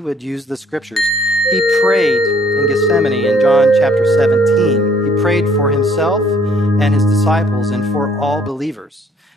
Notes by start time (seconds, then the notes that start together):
0.37 G#2
0.96 A#6
1.45 C5
1.53 A#4
2.25 G#4
3.23 C5
3.80 C5
3.86 A#4
4.66 G#4
5.50 A4
5.73 G#4
5.98 A4
6.20 G#4